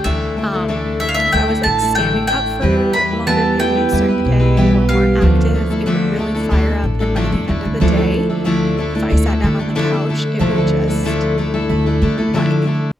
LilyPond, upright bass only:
\new Staff \with { instrumentName = "Upright bass" } { \clef bass \time 4/4 \key d \dorian \tempo 4 = 93 d,2 d,8 a,,4. | e,2 e,8 b,,4. | d,2 d,8 a,,8. f,16 e,16 d,16 | d,2 d,8 d4. |
d,2 d,8 d4. | }